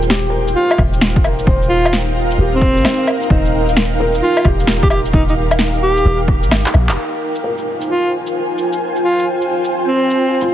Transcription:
0.00 0.55 D#1 loud
0.00 7.95 D#4 medium
0.00 0.31 F4 medium
0.00 0.28 A#4 soft
0.00 1.08 C5 medium
0.00 6.97 G5 medium
0.00 shaker soft
0.10 1.01 G4 medium
0.10 snare loud
0.22 8.66 A#4 medium
0.30 1.17 A#4 medium
0.48 shaker medium
0.55 0.80 F4 medium
0.66 8.08 F5 medium
0.71 low woodblock medium
0.78 1.46 D#1 medium
0.78 kick loud
0.78 low woodblock soft
0.93 shaker soft
1.01 snare loud
1.16 kick loud
1.24 2.15 A#4 medium
1.24 low woodblock soft
1.24 shaker soft
1.39 shaker soft
1.47 2.38 D#1 loud
1.47 2.38 C5 medium
1.47 kick loud
1.63 shaker soft
1.69 1.94 F4 medium
1.85 low woodblock medium
1.85 shaker medium
1.93 snare loud
2.31 shaker medium
2.38 2.78 D#1 loud
2.38 3.30 G4 medium
2.54 3.17 C4 loud
2.62 kick medium
2.77 2.84 A#1 medium
2.77 shaker soft
2.85 snare loud
2.85 low woodblock soft
3.07 low woodblock soft
3.07 shaker soft
3.22 shaker soft
3.30 4.21 D#1 medium
3.30 4.22 D#4 medium
3.30 kick loud
3.46 shaker soft
3.69 shaker medium
3.77 snare loud
4.00 4.91 A#4 medium
4.14 shaker medium
4.22 4.47 F4 medium
4.37 low woodblock medium
4.45 5.13 D#1 medium
4.45 5.36 G4 medium
4.45 kick loud
4.45 low woodblock medium
4.60 shaker soft
4.67 snare loud
4.83 4.88 G4 medium
4.83 kick loud
4.90 5.00 G4 medium
4.90 low woodblock soft
4.90 shaker soft
5.05 shaker medium
5.13 6.04 D#1 loud
5.13 5.23 D#4 medium
5.13 kick loud
5.29 5.34 D#4 medium
5.29 shaker soft
5.51 low woodblock medium
5.51 shaker medium
5.59 snare loud
5.74 shaker soft
5.82 6.20 G4 medium
5.97 shaker medium
6.05 6.45 D#1 loud
6.28 kick medium
6.43 6.53 A#1 medium
6.43 shaker medium
6.51 6.65 G1 medium
6.51 snare loud
6.51 low woodblock medium
6.66 clap medium
6.74 6.91 A#1 loud
6.74 low woodblock medium
6.74 shaker soft
6.89 6.97 D#1 medium
6.89 clap loud
6.89 shaker medium
6.97 10.54 F4 medium
7.17 10.54 G#5 medium
7.27 10.54 C5 medium
7.35 10.54 G5 medium
7.35 shaker soft
7.44 8.34 A#4 medium
7.58 shaker soft
7.81 shaker medium
7.89 8.13 F4 medium
8.27 shaker soft
8.58 shaker soft
8.73 shaker medium
8.96 shaker soft
9.03 9.27 F4 medium
9.19 shaker soft
9.42 shaker soft
9.64 shaker medium
9.87 10.50 C4 medium
10.10 shaker medium
10.41 10.54 F4 medium
10.41 shaker soft

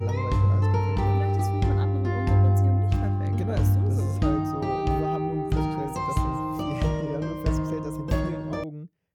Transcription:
0.00 0.32 G2 medium
0.09 0.73 C5 loud
0.32 0.95 G2 medium
0.32 kick medium
0.62 1.36 A4 medium
0.74 0.98 A#4 medium
0.96 1.61 G2 medium
0.96 1.38 G4 medium
0.96 kick medium
1.39 2.68 G4 medium
1.62 2.26 G2 medium
1.62 2.02 F4 soft
1.62 kick medium
2.05 3.97 F4 medium
2.27 2.90 G2 medium
2.27 kick medium
2.91 3.56 G2 medium
2.91 kick medium
3.33 4.21 A#3 soft
3.57 4.22 G2 medium
3.57 kick medium
3.98 4.20 F4 soft
4.22 4.86 D#3 medium
4.22 5.26 D#4 medium
4.22 kick medium
4.62 5.52 G4 loud
4.86 5.51 D#3 medium
4.86 kick medium
5.52 6.15 D#3 medium
5.52 kick medium
5.57 5.73 A#4 medium
5.96 6.58 C5 loud
6.16 6.78 D#3 medium
6.16 kick medium
6.59 7.47 D5 loud
6.81 7.45 D#3 medium
6.81 7.00 A#4 medium
6.81 kick medium
7.22 8.06 C5 medium
7.46 8.10 D#3 medium
7.46 kick medium
8.08 8.64 D#3 medium
8.08 8.11 C5 medium
8.08 8.27 C#5 loud
8.08 kick medium
8.53 8.64 D5 loud

